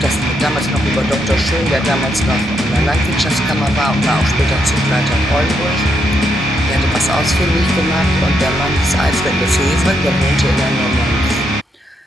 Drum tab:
CC |----------------|----------------|----------------|x---x---x---x---|
RD |x-x-x-x-x-x-x-x-|x-x-x-x-x-x-x-x-|x-x-x-x-x-x-x-x-|----------------|
SD |----o-------o---|----o-------o---|----o-------o---|----o-------o---|
BD |o-------o-----o-|o-------o-----o-|o-------o-----o-|o-oo----o-oo----|

CC |x---x---x---x---|x---x---x---x---|x---x---x---x---|x---x---x---x---|
RD |----------------|----------------|----------------|----------------|
SD |----o-------o---|----o-------o---|----o-------o---|----o-------o---|
BD |o-oo----o-oo----|o-oo----o-oo----|o-oo----o-oo----|o-oo----o-oo----|